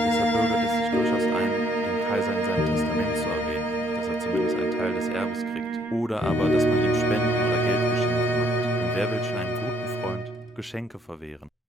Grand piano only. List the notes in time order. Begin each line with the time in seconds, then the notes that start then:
Already playing: D#2 D#3
0.92 A#3 D#4 F#4
2.57 D#2 D#3
4.32 A#3 D#4 F#4
6.21 D#2
6.28 D#3
6.35 A#3
6.42 D#4
6.49 F#4
6.56 D#5